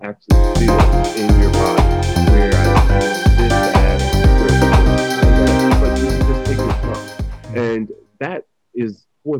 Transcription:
0.30 grand piano F3 D#4 F4 G#4 C5, ambient pad F4, string machine G5, kick, ride, tambourine
0.43 tambourine
0.55 analog synth bass F1, open hi-hat, ride
0.68 grand piano F3 D#4 F4 G#4 C5, tambourine
0.79 kick, snare, clap, ride, tambourine
0.92 analog synth bass F1, grand piano F3 D#4 F4 G#4 F5, ride, tambourine
1.04 open hi-hat, ride
1.17 tambourine
1.29 analog synth bass F1, grand piano F3 D#4 F4 G#4 F5, kick, ride, tambourine
1.42 ride, tambourine
1.53 grand piano F3 D#4 F4 G#4 A#4, snare, open hi-hat, ride
1.66 tambourine
1.77 analog synth bass F1, grand piano F3 D#4 F4 G#4 F5, kick, snare, clap, ride, tambourine
1.91 ride, tambourine
2.02 open hi-hat, ride
2.16 analog synth bass F2, ride, tambourine
2.27 grand piano G3 D4 F4 G4 B4, ambient pad G4, kick, ride, tambourine
2.40 tambourine
2.52 analog synth bass G1, open hi-hat, ride
2.64 grand piano G3 D4 F4 G4 B4, ride, tambourine
2.76 kick, snare, clap, ride, tambourine
2.89 analog synth bass G1, grand piano G3 D4 F4 G4 B4, ride, tambourine
3.01 open hi-hat
3.14 tambourine
3.26 analog synth bass G1, kick, ride, tambourine
3.38 clap, tambourine
3.50 grand piano G3 D4 F4 G4 D5, open hi-hat, ride
3.63 tambourine
3.75 analog synth bass C2, grand piano D4 F4 G4 B4, kick, snare, clap, ride, tambourine
3.88 tambourine
3.99 ambient pad C4, open hi-hat, ride
4.12 analog synth bass G1, ride, tambourine
4.24 grand piano C3 C4 D#4 G4 A#4, kick, ride, tambourine
4.38 tambourine
4.48 analog synth bass C2, open hi-hat, ride
4.62 grand piano C3 C4 D#4 G4 A#4, tambourine
4.73 ambient pad C5, kick, snare, clap, ride, tambourine
4.77 ambient pad D#5
4.86 analog synth bass C2, grand piano C3 C4 D#4 G4 D#5, ride, tambourine
4.97 open hi-hat, ride
5.10 tambourine
5.22 analog synth bass C2, grand piano C3 C4 D#4 G4 D#5, kick, ride, tambourine
5.36 ride, tambourine
5.46 grand piano C3 C4 D#4 G4 A#4, snare, open hi-hat, ride
5.59 tambourine
5.71 analog synth bass C2, grand piano C3 C4 D#4 G4 D#5, kick, snare, clap, ride, tambourine
5.85 ride, tambourine
5.96 open hi-hat, ride
6.09 analog synth bass G1, ride, tambourine
6.21 grand piano G#2 C4 D#4 G#4 C5, ambient pad G#4, kick, ride, tambourine
6.34 ambient pad A#5, tambourine
6.45 analog synth bass G#1, open hi-hat, ride
6.54 ambient pad C6
6.58 grand piano G#2 C4 D#4 G#4 C5, ride, tambourine
6.70 kick, snare, clap, ride, tambourine
6.83 analog synth bass G#1, grand piano G#2 C4 D#4 G#4 C5, ride, tambourine
6.94 open hi-hat
7.08 tambourine
7.19 analog synth bass G#1, kick, ride, tambourine
7.31 clap, tambourine
7.44 grand piano G#2 C4 D#4 G#4 D#5, open hi-hat, ride
7.56 tambourine
7.68 analog synth bass G#1, kick, snare, clap, ride, tambourine
7.81 tambourine
7.93 open hi-hat, ride
8.06 analog synth bass G#2, ride, tambourine

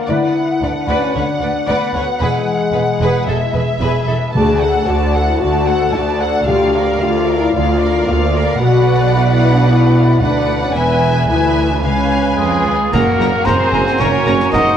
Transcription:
Already playing: harp D4 F4 A#4 F5
0.08 cello section D2, double bass section D2, harp D3, french horn section E4, viola section B4, violin section D5 F#5
0.28 harp B3
0.45 harp B4
0.61 double bass section D2, cello section D2, french horn section D4, viola section B4, violin section D5, harp F#5
0.80 harp B4
0.87 double bass section D2, cello section D2, viola section B4, violin section D5
0.98 french horn section C#4, harp F#4
1.15 cello section D2, double bass section D2, harp D3, french horn section D4, viola section B4, violin section C#5
1.34 harp B3
1.41 double bass section D2, cello section D2, viola section B4, violin section D5
1.51 harp B4
1.68 cello section D2, double bass section D2, french horn section B3, viola section B4, violin section D5, harp F#5
1.86 harp B4
1.94 cello section D2, double bass section D2, viola section B4, violin section C#5
2.04 harp F#4
2.20 double bass section E1, cello section E2, harp E3, french horn section G#3, viola section G#4, violin section B4
2.39 harp E4
2.57 harp G#4
2.73 double bass section E1, cello section E2, viola section G#4, violin section B4, harp B5
2.93 harp G#4
3.00 double bass section E1, cello section E2, viola section G#4, violin section B4
3.10 harp B4
3.27 double bass section E1, cello section E2, harp G#3, viola section G#4, violin section A4 E5
3.46 harp E4
3.54 double bass section E1, cello section E2, viola section G#4, violin section B4
3.64 harp G#4
3.80 double bass section E1, cello section E2, viola section G#4, violin section B4, harp B5
4.00 harp G#4
4.07 double bass section E1, cello section E2, viola section G#4, violin section A4
4.18 harp B4
4.33 double bass section D2, cello section D2, timpani D3, harp D3, viola section F#4, french horn section G#4, violin section D5 A5
4.53 harp A3
4.61 viola section A4, violin section F#5
4.71 harp D5
4.86 double bass section D2, cello section D2, french horn section F#4, viola section F#4, violin section D5 A5, harp F#5
5.06 harp D5
5.15 viola section A4, violin section F#5
5.24 french horn section E4, harp F#4
5.40 double bass section D2, cello section D2, harp D4, french horn section F#4, viola section F#4, violin section D5 A5
5.59 harp A3
5.67 viola section A4, violin section F#5
5.77 harp D5
5.94 cello section D2, double bass section D2, french horn section D4, viola section F#4, violin section D5 A5, harp F#5
6.14 harp D5
6.21 viola section A4, violin section F#5
6.32 harp F#4
6.47 double bass section D2, cello section D2, timpani D3, harp D3, viola section F4, french horn section G4, violin section D5 F5
6.67 harp D4
6.75 viola section A#4, violin section D5 F5
6.84 harp A#4
7.00 cello section D2, double bass section D2, viola section F4, french horn section F4, violin section D5 F5, harp D6
7.20 harp A#4
7.28 viola section A#4, violin section D5 F5
7.38 french horn section E4, harp D5
7.53 cello section D2, double bass section D2, harp D3, french horn section F4, viola section F4, violin section D5 F5
7.74 harp D4
7.80 viola section A#4, violin section D5 F5
7.91 harp A#4
8.07 cello section D2, double bass section D2, french horn section A#3, viola section F4, violin section D5 F5, harp D6
8.26 harp A#4
8.35 viola section A#4, violin section D5 F5
8.45 harp D5
8.60 double bass section B1, cello section B2, harp B2, french horn section F#4, viola section B4, violin section D5 F#5
8.79 harp F#3
8.97 harp D5
9.15 french horn section E4, harp F#4
9.33 harp D5
9.51 harp D4, french horn section D4
9.68 harp B3, french horn section E4
9.86 harp F#3
10.04 harp D5
10.21 cello section D2, double bass section D2, french horn section D4, harp F#4, viola section B4, violin section D5 F#5
10.41 harp D5
10.59 french horn section C#4, harp D4
10.75 double bass section E1, cello section E2, harp E3, french horn section B3, viola section B4, violin section E5 G#5
10.94 harp E4
11.12 harp G#4
11.28 cello section D2, double bass section D2, french horn section E4, viola section B4, violin section E5 G#5, harp B5
11.48 harp G#4
11.67 harp B4
11.72 french horn section D4
11.83 cello section C#2, double bass section C#2, harp C#3, french horn section C#4, viola section B4, violin section F5 G#5
12.03 harp G#3
12.22 harp B4
12.37 cello section F2 G#3, violin section F4, trumpet section G#4, harp F5
12.58 harp B4
12.64 cello section D#2
12.76 harp F4
12.92 double bass section F#1, tuba F#1, harp F#2, cello section A#3, viola section A#3 A#4, french horn section A#3 A#4, trombone section A#3 F#4, violin section F#4 A#5, trumpet section A#4, flute F#5, concert bass drum, crash
13.08 harp A#3
13.19 tuba F#1, double bass section F#1, viola section A#3 A#4, harp A#4, violin section A#5, snare
13.34 harp F#4
13.45 double bass section F#1, tuba F#1, viola section A#3 A#4, cello section C4, violin section G#4 A#5, trumpet section C5, harp F#5, flute A#5, concert bass drum, snare
13.61 harp A#5
13.72 double bass section F#1, tuba F#1, viola section A#3 A#4, harp A#4, flute G#5, violin section A#5
13.87 harp F#4, snare
13.99 tuba F#1, double bass section F#1, harp C#3, viola section A#3 A#4, cello section C#4, violin section A#4 A#5, trumpet section C#5, concert bass drum, snare
14.14 harp A#3
14.27 tuba F#1, double bass section F#1, viola section A#3 A#4, harp A#4, violin section A#5, snare
14.40 harp F#4, snare
14.52 tuba F#1, double bass section F#1, viola section A#3 A#4, cello section D#4, violin section C5 A#5, trumpet section D#5, harp F#5, flute F#5, concert bass drum, snare
14.67 harp A#5

